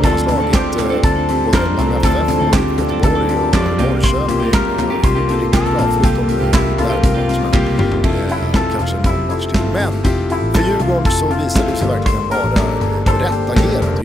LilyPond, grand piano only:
<<
  \new Staff \with { instrumentName = "Grand piano" } { \time 4/4 \key f \major \tempo 4 = 120 <c' d' f' a'>8 <c' d' f' a'>8 <c' d' f' c''>8 <c' d' f' a'>8 <c' d' f' a'>8 <c' d' f' g'>8 <c' d' f' c''>8 <c' d' f' a'>8 | <c' d' f' a'>8 <c' d' f' a'>8 <c' d' f' g'>8 <c' d' f' a'>8 <c' d' f' a'>8 <c' d' f' g'>8 <c' d' f' g'>8 <bes c' f' g'>8~ | <bes c' f' g'>8 <bes c' f' g'>8 <bes c' f' g'>8 <bes c' f' g'>8 <bes c' f' g'>8 <bes c' f' a'>8 <bes c' f' bes'>8 <bes c' f' a'>8 | <bes c' f' a'>8 <bes c' f' g'>8 <bes c' f' g'>8 <bes c' f' a'>8 <bes c' f' bes'>8 <bes c' f' bes'>8 <bes c' f' g'>8 <bes c' f' g'>8 |
<c' e' f' a'>8 <c' e' f' a'>8 <c' e' f' a'>8 <c' e' f' a'>8 <c' e' f' g'>8 <c' e' f' a'>8 <c' e' f' a'>8 <c' e' f' g'>8 | <c' e' f' g'>8 <c' e' f' a'>8 <c' e' f' a'>8 <c' e' f' a'>8 <c' e' f' a'>8 <c' e' f' a'>8 <c' e' f' a'>8 <bes d' g' a'>8~ | <bes d' g' a'>8 <bes d' g' a'>8 <bes d' g' a'>8 <bes d' g' a'>8 <bes d' g' c''>8 <bes d' g' a'>8 <bes d' g' a'>8 <bes d' g' bes'>8 | }
  \new Staff \with { instrumentName = "Grand piano" } { \clef bass \time 4/4 \key f \major a,4. r2 r8 | a,4. r2 g,8~ | g,4 r2 r8 g,8~ | g,4 r2. |
c4. r2 r8 | c4. r2 <g, d>8~ | <g, d>4 r2 r8 <g, d>8 | }
>>